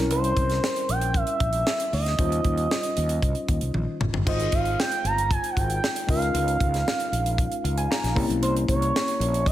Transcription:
0.00 0.10 B1 medium
0.00 1.88 G3 medium
0.00 1.88 C4 medium
0.00 1.89 C#4 medium
0.00 1.89 E4 medium
0.00 1.89 A#4 medium
0.10 0.32 C2 loud
0.10 0.91 C5 loud
0.10 closed hi-hat medium
0.24 closed hi-hat medium
0.37 0.59 C2 medium
0.37 kick medium
0.37 closed hi-hat medium
0.50 snare soft
0.50 closed hi-hat soft
0.64 snare loud
0.76 closed hi-hat soft
0.89 1.22 A#1 medium
0.89 1.17 G5 loud
0.89 closed hi-hat medium
1.01 closed hi-hat medium
1.14 1.93 E5 loud
1.14 kick loud
1.14 closed hi-hat medium
1.27 closed hi-hat medium
1.40 1.62 A#1 medium
1.40 kick loud
1.40 closed hi-hat medium
1.53 closed hi-hat medium
1.67 snare loud
1.80 closed hi-hat medium
1.93 2.15 D2 medium
1.93 3.97 D#5 medium
1.93 open hi-hat medium
2.06 snare soft
2.06 closed hi-hat soft
2.18 2.41 D#2 loud
2.18 4.22 G3 medium
2.18 4.22 C#4 soft
2.18 4.23 D#4 medium
2.18 4.23 F4 medium
2.18 4.23 C5 medium
2.18 kick loud
2.18 closed hi-hat medium
2.32 closed hi-hat medium
2.44 2.67 D#2 loud
2.44 kick medium
2.44 closed hi-hat medium
2.58 closed hi-hat soft
2.71 snare loud
2.83 closed hi-hat medium
2.97 3.19 D#2 loud
2.97 closed hi-hat medium
3.09 closed hi-hat medium
3.22 3.33 C2 medium
3.22 kick medium
3.22 closed hi-hat medium
3.35 closed hi-hat soft
3.48 3.60 D#2 medium
3.48 kick medium
3.48 closed hi-hat medium
3.61 3.73 C2 medium
3.61 closed hi-hat medium
3.74 3.85 A#1 medium
3.74 high tom medium
4.00 4.11 F#1 medium
4.00 mid tom medium
4.13 4.24 G1 medium
4.13 floor tom medium
4.25 4.49 G#1 loud
4.25 6.04 G#3 medium
4.25 6.04 C4 soft
4.25 6.05 D#4 medium
4.25 6.05 F4 soft
4.25 6.05 C5 medium
4.25 4.55 D#5 medium
4.25 kick loud
4.25 crash medium
4.40 closed hi-hat medium
4.52 4.75 G#1 medium
4.52 4.79 F5 medium
4.52 kick medium
4.52 closed hi-hat medium
4.65 closed hi-hat soft
4.80 5.07 G5 loud
4.80 snare loud
4.92 closed hi-hat medium
5.04 5.37 G1 medium
5.04 5.33 A#5 loud
5.04 closed hi-hat medium
5.18 closed hi-hat medium
5.31 5.52 G#5 loud
5.31 kick loud
5.31 closed hi-hat medium
5.44 closed hi-hat medium
5.50 5.60 F#5 medium
5.57 5.79 G#1 medium
5.57 6.09 G5 loud
5.57 kick loud
5.57 closed hi-hat medium
5.70 closed hi-hat medium
5.84 snare loud
5.96 closed hi-hat medium
6.07 6.30 C#2 loud
6.07 8.11 G#3 medium
6.07 8.12 C#4 medium
6.07 8.12 D#4 medium
6.07 8.12 F4 medium
6.07 8.13 A#4 medium
6.07 8.13 F5 loud
6.07 kick loud
6.07 open hi-hat medium
6.22 closed hi-hat medium
6.34 6.56 C#2 loud
6.34 closed hi-hat medium
6.48 closed hi-hat medium
6.60 6.82 C#2 loud
6.60 kick medium
6.60 closed hi-hat medium
6.74 snare soft
6.74 closed hi-hat soft
6.88 snare loud
7.00 closed hi-hat medium
7.12 7.45 A#1 medium
7.12 closed hi-hat medium
7.26 closed hi-hat medium
7.38 kick loud
7.38 closed hi-hat medium
7.52 closed hi-hat soft
7.64 7.86 C#2 loud
7.64 7.76 F5 medium
7.64 closed hi-hat medium
7.78 7.90 G#5 medium
7.78 closed hi-hat medium
7.91 8.39 A#5 medium
7.91 snare loud
8.03 8.16 A#1 medium
8.03 snare soft
8.03 closed hi-hat medium
8.15 8.27 C2 medium
8.15 9.52 A#3 medium
8.15 9.52 C4 medium
8.15 9.52 C#4 medium
8.15 9.52 E4 medium
8.15 9.52 G4 medium
8.15 kick loud
8.15 open hi-hat medium
8.29 8.42 B1 loud
8.29 closed hi-hat medium
8.42 8.64 C2 loud
8.42 8.54 C5 medium
8.42 closed hi-hat loud
8.57 closed hi-hat medium
8.68 8.91 C2 loud
8.68 9.48 C#5 medium
8.68 kick medium
8.68 closed hi-hat medium
8.82 closed hi-hat soft
8.96 snare loud
9.08 closed hi-hat medium
9.20 9.52 A#1 loud
9.20 closed hi-hat medium
9.34 closed hi-hat medium
9.46 9.52 E5 loud
9.46 kick loud
9.46 closed hi-hat medium

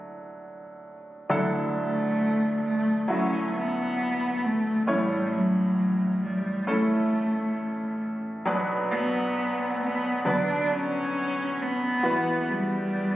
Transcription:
0.00 1.25 D3 soft
0.00 1.25 F#3 soft
0.00 1.26 A3 medium
1.30 4.84 D2 soft
1.30 4.84 D3 medium
1.30 3.00 F#3 medium
1.30 3.00 D4 medium
1.30 3.00 E4 medium
1.30 3.01 A4 medium
1.77 2.61 A3 medium
2.66 3.07 A3 medium
3.08 4.78 F#3 medium
3.08 4.79 A3 medium
3.08 3.51 C#4 medium
3.08 4.79 E4 medium
3.08 4.79 F#4 medium
3.55 4.46 B3 medium
4.44 4.87 A3 medium
4.87 8.42 A1 soft
4.87 8.42 A2 soft
4.87 5.34 G3 medium
4.87 6.58 A3 medium
4.87 6.58 C#4 medium
4.87 6.58 E4 soft
4.87 6.58 C#5 medium
5.33 6.22 F#3 medium
6.23 6.70 G3 medium
6.67 8.37 A3 medium
6.67 8.02 A3 medium
6.67 8.37 C#4 medium
6.67 8.38 E4 medium
6.67 8.38 A4 medium
8.45 12.01 B1 medium
8.45 12.01 B2 medium
8.45 10.16 F#3 medium
8.45 10.16 B3 medium
8.45 10.17 D4 medium
8.45 10.17 B4 medium
8.91 9.76 B3 medium
9.83 10.23 B3 medium
10.25 11.96 D3 medium
10.25 11.95 F#3 medium
10.25 11.95 B3 medium
10.25 10.73 D4 medium
10.25 11.96 B4 medium
10.72 11.63 C#4 medium
11.62 12.52 B3 medium
12.03 13.15 E2 soft
12.03 13.15 B3 soft
12.03 13.15 E4 soft
12.03 13.15 F#4 medium
12.03 13.15 B4 medium
12.50 13.15 G3 medium

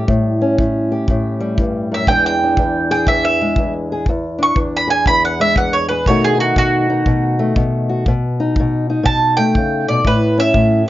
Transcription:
0.00 1.39 G3 medium
0.08 0.57 A2 medium
0.08 kick medium
0.42 2.06 C#4 medium
0.58 1.08 A2 medium
0.58 kick medium
0.92 2.06 G4 medium
1.08 2.08 A2 medium
1.08 kick medium
1.40 2.08 G3 medium
1.58 1.91 G2 medium
1.58 kick medium
1.92 2.07 F#2 medium
1.92 2.08 E5 medium
2.07 2.58 E2 medium
2.07 4.05 E3 medium
2.07 3.40 G#3 medium
2.07 2.43 D4 medium
2.07 2.91 G#4 medium
2.07 2.24 G5 medium
2.07 kick medium
2.26 2.89 G5 medium
2.43 4.06 D4 medium
2.57 3.09 E2 medium
2.57 kick medium
2.91 3.90 G#4 medium
2.91 3.07 G5 medium
3.07 3.57 E2 medium
3.07 3.24 E5 medium
3.07 kick medium
3.25 3.72 E5 medium
3.41 4.06 G#3 medium
3.56 4.07 E2 medium
3.56 kick medium
3.92 4.06 G#4 medium
4.06 4.54 E2 medium
4.06 kick medium
4.38 6.04 D4 medium
4.43 4.57 C#6 medium
4.55 5.06 E2 medium
4.55 kick medium
4.77 4.90 B5 medium
4.87 5.87 G#4 medium
4.87 5.06 G#5 medium
5.06 5.57 E2 medium
5.06 5.23 B5 loud
5.06 kick medium
5.25 5.40 F#5 medium
5.40 6.04 G#3 medium
5.40 5.56 E5 medium
5.56 6.07 E2 medium
5.56 5.73 F#5 medium
5.56 kick medium
5.73 5.88 C#5 medium
5.88 6.05 G#4 medium
5.88 6.05 B4 medium
6.06 6.56 B2 medium
6.06 8.05 D#3 medium
6.06 7.39 A3 medium
6.06 6.37 D#4 medium
6.06 7.88 F#4 medium
6.06 6.23 C#5 medium
6.06 kick medium
6.24 6.40 G#4 medium
6.38 6.89 D#4 medium
6.38 6.56 F#4 medium
6.56 7.06 B2 medium
6.56 7.54 F#4 loud
6.56 kick medium
6.90 8.04 D#4 medium
7.06 7.55 B2 medium
7.06 kick medium
7.39 8.11 A3 medium
7.56 8.04 B2 medium
7.56 kick medium
7.89 8.04 F#4 medium
8.06 8.57 B2 medium
8.06 kick medium
8.40 8.88 D#4 medium
8.56 9.02 B2 medium
8.56 kick medium
8.90 10.04 D#4 medium
9.03 9.54 B2 medium
9.03 9.36 A5 loud
9.03 kick medium
9.37 10.04 A3 medium
9.37 9.86 G5 loud
9.55 9.88 C#3 medium
9.55 kick medium
9.88 10.04 B2 medium
9.88 10.05 D5 medium
10.05 10.52 A2 medium
10.05 10.37 B4 medium
10.05 kick medium
10.38 10.89 C#4 medium
10.38 10.87 E5 medium
10.54 10.89 A2 medium
10.54 kick medium
10.86 10.89 G4 medium

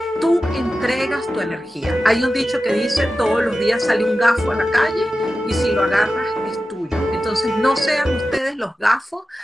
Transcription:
0.00 0.42 A4 medium
0.00 0.46 A4 medium
0.00 0.26 B4 medium
0.16 frame drum medium
0.42 1.02 F#4 medium
0.42 0.50 F#4 medium
0.42 darbuka dum medium
0.42 frame drum medium
0.50 0.57 F#4 soft
0.58 0.65 F#4 soft
0.65 0.72 F#4 soft
0.71 0.80 F#4 medium
0.71 darbuka tek medium
0.71 frame drum medium
0.80 0.86 F#4 soft
0.87 2.17 F#4 medium
0.99 2.16 A4 medium
0.99 1.57 A4 medium
1.28 darbuka tek medium
1.28 frame drum medium
1.82 2.40 B4 medium
1.82 1.90 C5 medium
1.82 darbuka dum medium
1.82 frame drum medium
1.89 2.71 B4 medium
2.12 darbuka ka soft
2.26 darbuka ka soft
2.40 3.49 B4 medium
2.40 darbuka ka soft
2.69 2.99 C#5 medium
2.69 3.03 C#5 medium
2.69 darbuka tek medium
2.69 frame drum medium
2.96 3.32 D5 medium
2.96 3.26 D5 loud
2.96 darbuka dum medium
2.96 frame drum medium
3.25 4.28 C#5 medium
3.25 3.32 D5 medium
3.25 darbuka tek medium
3.25 frame drum medium
3.31 3.53 C#5 medium
3.52 4.39 B4 medium
3.52 4.62 B4 medium
3.82 darbuka tek medium
3.82 frame drum medium
4.37 5.50 A4 medium
4.37 4.45 A4 medium
4.37 darbuka dum medium
4.37 frame drum medium
4.46 4.54 A4 soft
4.54 4.59 A4 soft
4.59 4.67 A4 soft
4.66 4.74 A4 soft
4.66 darbuka ka soft
4.74 4.82 A4 soft
4.80 4.88 A4 soft
4.80 darbuka ka soft
4.89 4.97 A4 soft
4.98 5.05 A4 soft
5.06 5.12 A4 soft
5.13 5.19 A4 soft
5.20 5.27 A4 soft
5.20 darbuka tek medium
5.24 5.34 A4 medium
5.24 frame drum medium
5.35 6.05 A4 soft
5.50 6.03 B4 medium
5.50 5.57 B4 medium
5.50 darbuka dum medium
5.50 frame drum medium
5.58 5.64 B4 medium
5.64 5.71 B4 medium
5.71 5.79 B4 soft
5.79 5.87 B4 medium
5.79 darbuka tek medium
5.79 frame drum medium
5.88 5.93 B4 soft
5.93 7.02 B4 medium
6.06 6.91 A4 medium
6.06 6.60 A4 medium
6.36 darbuka tek medium
6.36 frame drum medium
6.92 8.09 A4 medium
6.92 7.78 A4 medium
6.92 darbuka dum medium
6.92 frame drum medium
7.20 darbuka ka soft
7.35 darbuka ka soft
7.48 8.05 B4 medium
7.48 darbuka ka soft
7.77 8.38 C#5 medium
7.77 7.82 D5 medium
7.77 darbuka tek medium
7.77 frame drum medium
7.81 8.06 C#5 medium
8.05 8.34 B4 loud
8.05 8.38 B4 medium
8.05 frame drum medium
8.05 darbuka dum medium
8.32 8.38 F#4 medium
8.32 8.37 G4 medium
8.32 darbuka tek medium
8.32 frame drum medium

